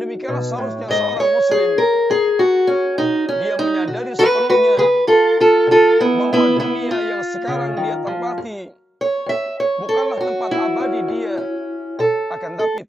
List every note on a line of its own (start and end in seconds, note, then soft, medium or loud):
0.00 1.15 D#4 medium
0.28 0.58 B2 medium
0.58 0.88 A2 medium
0.88 1.16 G#2 medium
0.88 1.19 D#5 loud
1.17 1.71 F#2 medium
1.17 1.49 C#5 loud
1.51 1.80 G#4 loud
1.78 2.08 A#4 loud
2.10 2.63 F#2 medium
2.10 2.39 G#4 loud
2.39 2.69 F#4 loud
2.67 2.98 C#4 loud
2.98 3.53 B2 medium
2.98 3.28 D#4 loud
3.29 3.58 C#4 loud
3.59 3.88 D#4 loud
3.87 4.42 B2 medium
3.87 4.18 F#4 soft
4.19 4.23 F#4 loud
4.19 4.48 B4 loud
4.50 4.53 F#4 loud
4.50 4.78 B4 loud
4.77 5.31 C#3 medium
4.77 4.83 G#4 medium
4.77 5.08 B4 loud
5.07 5.38 F4 medium
5.07 5.38 A4 loud
5.40 5.69 F4 medium
5.40 5.69 A4 loud
5.67 6.21 C#3 medium
5.71 5.99 F4 loud
5.71 6.00 A4 loud
6.01 6.29 B3 medium
6.01 6.29 E4 medium
6.33 6.58 B3 medium
6.33 6.58 E4 loud
6.56 7.11 C#3 medium
6.56 6.89 B3 medium
6.56 6.88 E4 medium
6.91 8.39 F4 loud
7.47 7.76 C#3 medium
7.77 8.06 D#3 medium
8.07 8.37 F3 medium
8.38 8.92 F#2 medium
9.01 9.29 C#5 medium
9.26 9.81 F#2 medium
9.26 9.58 E5 loud
9.60 10.19 C#5 medium
9.89 10.18 A4 medium
10.17 10.72 F#2 medium
10.17 11.09 F#4 medium
10.51 12.00 E4 medium
10.80 11.36 C#4 soft
11.08 11.62 F#2 medium
11.37 11.98 C#4 soft
11.99 12.53 B2 medium
11.99 12.58 A4 medium
12.59 12.78 A4 medium